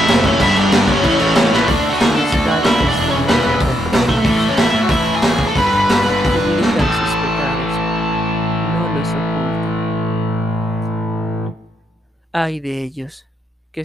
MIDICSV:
0, 0, Header, 1, 6, 480
1, 0, Start_track
1, 0, Key_signature, 3, "major"
1, 0, Tempo, 320000
1, 606, Time_signature, 4, 2, 24, 8
1, 6851, Tempo, 336889
1, 9251, Tempo, 377596
1, 18773, End_track
2, 0, Start_track
2, 0, Title_t, "Overdriven electric guitar"
2, 0, Program_c, 0, 29
2, 0, Note_on_c, 0, 64, 69
2, 0, Note_on_c, 0, 76, 96
2, 344, Note_off_c, 0, 64, 0
2, 377, Note_on_c, 0, 61, 76
2, 392, Note_on_c, 0, 73, 99
2, 393, Note_off_c, 0, 76, 0
2, 595, Note_off_c, 0, 61, 0
2, 598, Note_on_c, 0, 64, 79
2, 603, Note_off_c, 0, 73, 0
2, 620, Note_on_c, 0, 76, 100
2, 824, Note_off_c, 0, 64, 0
2, 861, Note_on_c, 0, 62, 77
2, 885, Note_off_c, 0, 76, 0
2, 885, Note_on_c, 0, 74, 106
2, 1298, Note_off_c, 0, 62, 0
2, 1343, Note_off_c, 0, 74, 0
2, 1358, Note_on_c, 0, 61, 70
2, 1381, Note_on_c, 0, 73, 89
2, 2237, Note_off_c, 0, 61, 0
2, 2249, Note_off_c, 0, 73, 0
2, 2309, Note_on_c, 0, 71, 95
2, 2317, Note_on_c, 0, 59, 65
2, 2367, Note_off_c, 0, 71, 0
2, 2385, Note_on_c, 0, 71, 89
2, 2391, Note_off_c, 0, 59, 0
2, 2409, Note_on_c, 0, 59, 66
2, 2511, Note_off_c, 0, 71, 0
2, 2516, Note_off_c, 0, 59, 0
2, 2517, Note_on_c, 0, 74, 98
2, 2542, Note_on_c, 0, 62, 73
2, 2843, Note_on_c, 0, 78, 97
2, 2866, Note_off_c, 0, 62, 0
2, 2880, Note_on_c, 0, 66, 74
2, 2889, Note_off_c, 0, 74, 0
2, 2965, Note_on_c, 0, 80, 92
2, 2985, Note_off_c, 0, 78, 0
2, 2991, Note_off_c, 0, 66, 0
2, 3002, Note_on_c, 0, 68, 74
2, 3206, Note_off_c, 0, 80, 0
2, 3212, Note_on_c, 0, 81, 99
2, 3224, Note_off_c, 0, 68, 0
2, 3251, Note_on_c, 0, 69, 76
2, 3671, Note_off_c, 0, 81, 0
2, 3692, Note_off_c, 0, 69, 0
2, 3720, Note_on_c, 0, 78, 92
2, 3768, Note_on_c, 0, 66, 72
2, 3945, Note_off_c, 0, 78, 0
2, 3945, Note_on_c, 0, 76, 86
2, 3969, Note_off_c, 0, 66, 0
2, 4008, Note_on_c, 0, 64, 71
2, 4313, Note_on_c, 0, 74, 93
2, 4321, Note_off_c, 0, 64, 0
2, 4324, Note_off_c, 0, 76, 0
2, 4370, Note_on_c, 0, 62, 63
2, 4648, Note_off_c, 0, 74, 0
2, 4654, Note_on_c, 0, 73, 82
2, 4683, Note_off_c, 0, 62, 0
2, 4693, Note_on_c, 0, 61, 70
2, 4730, Note_off_c, 0, 73, 0
2, 4768, Note_off_c, 0, 61, 0
2, 4918, Note_on_c, 0, 71, 72
2, 4948, Note_on_c, 0, 59, 57
2, 5368, Note_off_c, 0, 71, 0
2, 5384, Note_off_c, 0, 59, 0
2, 6131, Note_on_c, 0, 57, 57
2, 6137, Note_on_c, 0, 69, 62
2, 6241, Note_off_c, 0, 69, 0
2, 6243, Note_off_c, 0, 57, 0
2, 6266, Note_on_c, 0, 57, 63
2, 6270, Note_on_c, 0, 69, 62
2, 6708, Note_off_c, 0, 57, 0
2, 6732, Note_on_c, 0, 73, 79
2, 6738, Note_on_c, 0, 61, 62
2, 6754, Note_off_c, 0, 69, 0
2, 6847, Note_off_c, 0, 61, 0
2, 6855, Note_off_c, 0, 73, 0
2, 6884, Note_on_c, 0, 76, 83
2, 6895, Note_on_c, 0, 64, 61
2, 7191, Note_off_c, 0, 76, 0
2, 7197, Note_off_c, 0, 64, 0
2, 7215, Note_on_c, 0, 66, 71
2, 7227, Note_on_c, 0, 78, 87
2, 7315, Note_off_c, 0, 66, 0
2, 7331, Note_off_c, 0, 78, 0
2, 7331, Note_on_c, 0, 76, 81
2, 7351, Note_on_c, 0, 64, 64
2, 7661, Note_off_c, 0, 64, 0
2, 7684, Note_off_c, 0, 76, 0
2, 7690, Note_on_c, 0, 80, 91
2, 7704, Note_on_c, 0, 68, 68
2, 8129, Note_off_c, 0, 68, 0
2, 8138, Note_off_c, 0, 80, 0
2, 8144, Note_on_c, 0, 81, 81
2, 8158, Note_on_c, 0, 69, 75
2, 8254, Note_off_c, 0, 81, 0
2, 8262, Note_off_c, 0, 69, 0
2, 8283, Note_on_c, 0, 71, 84
2, 8290, Note_on_c, 0, 83, 75
2, 9668, Note_off_c, 0, 71, 0
2, 9669, Note_off_c, 0, 83, 0
2, 9959, Note_on_c, 0, 81, 69
2, 15867, Note_off_c, 0, 81, 0
2, 18773, End_track
3, 0, Start_track
3, 0, Title_t, "Distorted electric guitar"
3, 0, Program_c, 1, 30
3, 0, Note_on_c, 1, 45, 92
3, 0, Note_on_c, 1, 52, 96
3, 0, Note_on_c, 1, 57, 116
3, 583, Note_on_c, 1, 43, 97
3, 586, Note_off_c, 1, 45, 0
3, 596, Note_off_c, 1, 52, 0
3, 609, Note_on_c, 1, 50, 102
3, 610, Note_off_c, 1, 57, 0
3, 630, Note_on_c, 1, 55, 114
3, 1529, Note_off_c, 1, 50, 0
3, 1535, Note_on_c, 1, 45, 90
3, 1536, Note_off_c, 1, 43, 0
3, 1555, Note_off_c, 1, 55, 0
3, 1561, Note_on_c, 1, 52, 96
3, 1582, Note_on_c, 1, 57, 117
3, 2492, Note_off_c, 1, 45, 0
3, 2502, Note_on_c, 1, 50, 80
3, 2504, Note_off_c, 1, 52, 0
3, 2506, Note_off_c, 1, 57, 0
3, 2524, Note_on_c, 1, 57, 94
3, 2546, Note_on_c, 1, 62, 83
3, 3216, Note_off_c, 1, 50, 0
3, 3216, Note_off_c, 1, 62, 0
3, 3227, Note_off_c, 1, 57, 0
3, 3234, Note_on_c, 1, 62, 83
3, 3258, Note_on_c, 1, 57, 72
3, 3279, Note_on_c, 1, 50, 60
3, 4183, Note_off_c, 1, 62, 0
3, 4195, Note_off_c, 1, 57, 0
3, 4197, Note_on_c, 1, 40, 83
3, 4206, Note_off_c, 1, 50, 0
3, 4217, Note_on_c, 1, 47, 97
3, 4240, Note_on_c, 1, 52, 98
3, 4906, Note_off_c, 1, 40, 0
3, 4916, Note_off_c, 1, 47, 0
3, 4924, Note_on_c, 1, 40, 76
3, 4946, Note_on_c, 1, 47, 72
3, 4964, Note_off_c, 1, 52, 0
3, 4970, Note_on_c, 1, 52, 79
3, 6113, Note_off_c, 1, 40, 0
3, 6124, Note_off_c, 1, 47, 0
3, 6136, Note_off_c, 1, 52, 0
3, 6349, Note_on_c, 1, 45, 86
3, 6375, Note_on_c, 1, 52, 94
3, 6396, Note_on_c, 1, 57, 93
3, 7055, Note_off_c, 1, 57, 0
3, 7059, Note_off_c, 1, 45, 0
3, 7072, Note_off_c, 1, 52, 0
3, 7072, Note_on_c, 1, 57, 81
3, 7094, Note_on_c, 1, 52, 67
3, 7119, Note_on_c, 1, 45, 61
3, 8242, Note_off_c, 1, 57, 0
3, 8253, Note_off_c, 1, 52, 0
3, 8259, Note_on_c, 1, 43, 86
3, 8265, Note_off_c, 1, 45, 0
3, 8281, Note_on_c, 1, 50, 92
3, 8302, Note_on_c, 1, 55, 96
3, 8971, Note_off_c, 1, 55, 0
3, 8982, Note_off_c, 1, 43, 0
3, 8988, Note_on_c, 1, 55, 79
3, 8993, Note_off_c, 1, 50, 0
3, 9008, Note_on_c, 1, 50, 67
3, 9029, Note_on_c, 1, 43, 63
3, 9916, Note_off_c, 1, 50, 0
3, 9921, Note_on_c, 1, 45, 76
3, 9939, Note_off_c, 1, 55, 0
3, 9949, Note_on_c, 1, 52, 84
3, 9957, Note_off_c, 1, 43, 0
3, 9968, Note_on_c, 1, 57, 82
3, 15880, Note_off_c, 1, 45, 0
3, 15907, Note_off_c, 1, 52, 0
3, 15926, Note_off_c, 1, 57, 0
3, 18773, End_track
4, 0, Start_track
4, 0, Title_t, "Overdriven electric guitar"
4, 0, Program_c, 2, 29
4, 130, Note_on_c, 2, 45, 87
4, 141, Note_on_c, 2, 52, 88
4, 150, Note_on_c, 2, 57, 96
4, 347, Note_off_c, 2, 57, 0
4, 358, Note_off_c, 2, 52, 0
4, 359, Note_off_c, 2, 45, 0
4, 365, Note_on_c, 2, 57, 108
4, 376, Note_on_c, 2, 52, 90
4, 377, Note_on_c, 2, 45, 84
4, 588, Note_on_c, 2, 43, 102
4, 591, Note_off_c, 2, 57, 0
4, 594, Note_off_c, 2, 45, 0
4, 596, Note_off_c, 2, 52, 0
4, 600, Note_on_c, 2, 50, 113
4, 609, Note_on_c, 2, 55, 127
4, 817, Note_off_c, 2, 55, 0
4, 830, Note_off_c, 2, 50, 0
4, 832, Note_off_c, 2, 43, 0
4, 835, Note_on_c, 2, 55, 88
4, 848, Note_on_c, 2, 50, 86
4, 850, Note_on_c, 2, 43, 83
4, 1054, Note_off_c, 2, 43, 0
4, 1063, Note_off_c, 2, 50, 0
4, 1071, Note_off_c, 2, 55, 0
4, 1072, Note_on_c, 2, 43, 83
4, 1081, Note_on_c, 2, 50, 83
4, 1089, Note_on_c, 2, 55, 111
4, 1301, Note_off_c, 2, 55, 0
4, 1307, Note_off_c, 2, 50, 0
4, 1319, Note_on_c, 2, 55, 98
4, 1320, Note_off_c, 2, 43, 0
4, 1325, Note_on_c, 2, 50, 92
4, 1338, Note_on_c, 2, 43, 87
4, 1545, Note_off_c, 2, 55, 0
4, 1549, Note_off_c, 2, 50, 0
4, 1555, Note_off_c, 2, 43, 0
4, 1556, Note_on_c, 2, 45, 96
4, 1565, Note_on_c, 2, 52, 103
4, 1575, Note_on_c, 2, 57, 106
4, 1767, Note_off_c, 2, 57, 0
4, 1772, Note_off_c, 2, 52, 0
4, 1785, Note_off_c, 2, 45, 0
4, 1785, Note_on_c, 2, 57, 94
4, 1790, Note_on_c, 2, 52, 85
4, 1803, Note_on_c, 2, 45, 98
4, 2016, Note_off_c, 2, 45, 0
4, 2022, Note_off_c, 2, 52, 0
4, 2034, Note_on_c, 2, 45, 91
4, 2035, Note_off_c, 2, 57, 0
4, 2040, Note_on_c, 2, 52, 89
4, 2054, Note_on_c, 2, 57, 100
4, 2243, Note_off_c, 2, 57, 0
4, 2256, Note_off_c, 2, 52, 0
4, 2261, Note_off_c, 2, 45, 0
4, 2261, Note_on_c, 2, 57, 106
4, 2274, Note_on_c, 2, 52, 91
4, 2279, Note_on_c, 2, 45, 78
4, 2495, Note_off_c, 2, 57, 0
4, 2502, Note_off_c, 2, 52, 0
4, 2505, Note_off_c, 2, 45, 0
4, 18773, End_track
5, 0, Start_track
5, 0, Title_t, "Picked electric bass"
5, 0, Program_c, 3, 34
5, 141, Note_on_c, 3, 30, 96
5, 514, Note_off_c, 3, 30, 0
5, 606, Note_on_c, 3, 31, 106
5, 795, Note_off_c, 3, 31, 0
5, 851, Note_on_c, 3, 31, 102
5, 1037, Note_off_c, 3, 31, 0
5, 1089, Note_on_c, 3, 31, 113
5, 1276, Note_off_c, 3, 31, 0
5, 1321, Note_on_c, 3, 31, 93
5, 1511, Note_off_c, 3, 31, 0
5, 1557, Note_on_c, 3, 33, 94
5, 1748, Note_off_c, 3, 33, 0
5, 1803, Note_on_c, 3, 33, 105
5, 1992, Note_off_c, 3, 33, 0
5, 2050, Note_on_c, 3, 33, 89
5, 2236, Note_off_c, 3, 33, 0
5, 2298, Note_on_c, 3, 33, 91
5, 2480, Note_off_c, 3, 33, 0
5, 2522, Note_on_c, 3, 38, 86
5, 2819, Note_off_c, 3, 38, 0
5, 3023, Note_on_c, 3, 38, 98
5, 3164, Note_off_c, 3, 38, 0
5, 3257, Note_on_c, 3, 50, 89
5, 3400, Note_off_c, 3, 50, 0
5, 3488, Note_on_c, 3, 38, 82
5, 3784, Note_off_c, 3, 38, 0
5, 3990, Note_on_c, 3, 38, 84
5, 4204, Note_on_c, 3, 28, 93
5, 4226, Note_off_c, 3, 38, 0
5, 4352, Note_off_c, 3, 28, 0
5, 4456, Note_on_c, 3, 28, 80
5, 4601, Note_off_c, 3, 28, 0
5, 4701, Note_on_c, 3, 28, 82
5, 4844, Note_off_c, 3, 28, 0
5, 4945, Note_on_c, 3, 28, 103
5, 5087, Note_off_c, 3, 28, 0
5, 5193, Note_on_c, 3, 28, 91
5, 5333, Note_off_c, 3, 28, 0
5, 5408, Note_on_c, 3, 28, 95
5, 5556, Note_off_c, 3, 28, 0
5, 5663, Note_on_c, 3, 28, 90
5, 5807, Note_off_c, 3, 28, 0
5, 5903, Note_on_c, 3, 35, 85
5, 6047, Note_off_c, 3, 35, 0
5, 6126, Note_on_c, 3, 35, 92
5, 6276, Note_off_c, 3, 35, 0
5, 6369, Note_on_c, 3, 33, 91
5, 6669, Note_off_c, 3, 33, 0
5, 6867, Note_on_c, 3, 33, 95
5, 7006, Note_off_c, 3, 33, 0
5, 7099, Note_on_c, 3, 45, 93
5, 7238, Note_off_c, 3, 45, 0
5, 7315, Note_on_c, 3, 33, 85
5, 7607, Note_off_c, 3, 33, 0
5, 7791, Note_on_c, 3, 33, 83
5, 8086, Note_off_c, 3, 33, 0
5, 8256, Note_on_c, 3, 31, 83
5, 8409, Note_off_c, 3, 31, 0
5, 8511, Note_on_c, 3, 31, 87
5, 8661, Note_off_c, 3, 31, 0
5, 8751, Note_on_c, 3, 31, 97
5, 8905, Note_off_c, 3, 31, 0
5, 9003, Note_on_c, 3, 31, 85
5, 9158, Note_off_c, 3, 31, 0
5, 9246, Note_on_c, 3, 31, 81
5, 9389, Note_off_c, 3, 31, 0
5, 9476, Note_on_c, 3, 31, 92
5, 9620, Note_off_c, 3, 31, 0
5, 9703, Note_on_c, 3, 38, 84
5, 9851, Note_off_c, 3, 38, 0
5, 9941, Note_on_c, 3, 33, 87
5, 15849, Note_off_c, 3, 33, 0
5, 18773, End_track
6, 0, Start_track
6, 0, Title_t, "Drums"
6, 122, Note_on_c, 9, 49, 101
6, 131, Note_on_c, 9, 38, 115
6, 272, Note_off_c, 9, 49, 0
6, 281, Note_off_c, 9, 38, 0
6, 359, Note_on_c, 9, 36, 88
6, 360, Note_on_c, 9, 49, 63
6, 509, Note_off_c, 9, 36, 0
6, 510, Note_off_c, 9, 49, 0
6, 599, Note_on_c, 9, 36, 99
6, 600, Note_on_c, 9, 49, 86
6, 749, Note_off_c, 9, 36, 0
6, 750, Note_off_c, 9, 49, 0
6, 842, Note_on_c, 9, 49, 71
6, 992, Note_off_c, 9, 49, 0
6, 1080, Note_on_c, 9, 49, 97
6, 1089, Note_on_c, 9, 38, 113
6, 1230, Note_off_c, 9, 49, 0
6, 1239, Note_off_c, 9, 38, 0
6, 1316, Note_on_c, 9, 36, 91
6, 1319, Note_on_c, 9, 49, 67
6, 1466, Note_off_c, 9, 36, 0
6, 1469, Note_off_c, 9, 49, 0
6, 1554, Note_on_c, 9, 49, 85
6, 1555, Note_on_c, 9, 36, 89
6, 1704, Note_off_c, 9, 49, 0
6, 1706, Note_off_c, 9, 36, 0
6, 1792, Note_on_c, 9, 49, 72
6, 1942, Note_off_c, 9, 49, 0
6, 2029, Note_on_c, 9, 49, 83
6, 2038, Note_on_c, 9, 38, 119
6, 2179, Note_off_c, 9, 49, 0
6, 2188, Note_off_c, 9, 38, 0
6, 2297, Note_on_c, 9, 38, 67
6, 2447, Note_off_c, 9, 38, 0
6, 2517, Note_on_c, 9, 46, 55
6, 2521, Note_on_c, 9, 36, 108
6, 2667, Note_off_c, 9, 46, 0
6, 2671, Note_off_c, 9, 36, 0
6, 3001, Note_on_c, 9, 46, 59
6, 3010, Note_on_c, 9, 38, 110
6, 3151, Note_off_c, 9, 46, 0
6, 3160, Note_off_c, 9, 38, 0
6, 3486, Note_on_c, 9, 36, 101
6, 3489, Note_on_c, 9, 46, 50
6, 3636, Note_off_c, 9, 36, 0
6, 3639, Note_off_c, 9, 46, 0
6, 3961, Note_on_c, 9, 46, 54
6, 3970, Note_on_c, 9, 38, 113
6, 4111, Note_off_c, 9, 46, 0
6, 4120, Note_off_c, 9, 38, 0
6, 4207, Note_on_c, 9, 36, 98
6, 4357, Note_off_c, 9, 36, 0
6, 4449, Note_on_c, 9, 46, 56
6, 4599, Note_off_c, 9, 46, 0
6, 4925, Note_on_c, 9, 46, 51
6, 4934, Note_on_c, 9, 38, 109
6, 5075, Note_off_c, 9, 46, 0
6, 5084, Note_off_c, 9, 38, 0
6, 5401, Note_on_c, 9, 46, 49
6, 5408, Note_on_c, 9, 36, 102
6, 5551, Note_off_c, 9, 46, 0
6, 5558, Note_off_c, 9, 36, 0
6, 5888, Note_on_c, 9, 46, 55
6, 5897, Note_on_c, 9, 38, 112
6, 6038, Note_off_c, 9, 46, 0
6, 6047, Note_off_c, 9, 38, 0
6, 6132, Note_on_c, 9, 36, 67
6, 6282, Note_off_c, 9, 36, 0
6, 6372, Note_on_c, 9, 36, 93
6, 6376, Note_on_c, 9, 46, 55
6, 6522, Note_off_c, 9, 36, 0
6, 6526, Note_off_c, 9, 46, 0
6, 6854, Note_on_c, 9, 46, 54
6, 6863, Note_on_c, 9, 38, 106
6, 6997, Note_off_c, 9, 46, 0
6, 7005, Note_off_c, 9, 38, 0
6, 7306, Note_on_c, 9, 46, 54
6, 7311, Note_on_c, 9, 36, 102
6, 7449, Note_off_c, 9, 46, 0
6, 7454, Note_off_c, 9, 36, 0
6, 7778, Note_on_c, 9, 46, 63
6, 7787, Note_on_c, 9, 38, 111
6, 7921, Note_off_c, 9, 46, 0
6, 7930, Note_off_c, 9, 38, 0
6, 8017, Note_on_c, 9, 36, 77
6, 8160, Note_off_c, 9, 36, 0
6, 8258, Note_on_c, 9, 36, 88
6, 8262, Note_on_c, 9, 46, 58
6, 8401, Note_off_c, 9, 36, 0
6, 8404, Note_off_c, 9, 46, 0
6, 8738, Note_on_c, 9, 46, 56
6, 8747, Note_on_c, 9, 38, 111
6, 8881, Note_off_c, 9, 46, 0
6, 8889, Note_off_c, 9, 38, 0
6, 9240, Note_on_c, 9, 46, 43
6, 9245, Note_on_c, 9, 36, 93
6, 9369, Note_off_c, 9, 46, 0
6, 9373, Note_off_c, 9, 36, 0
6, 9709, Note_on_c, 9, 38, 56
6, 9836, Note_off_c, 9, 38, 0
6, 9937, Note_on_c, 9, 57, 65
6, 9938, Note_on_c, 9, 36, 90
6, 10064, Note_off_c, 9, 57, 0
6, 10066, Note_off_c, 9, 36, 0
6, 18773, End_track
0, 0, End_of_file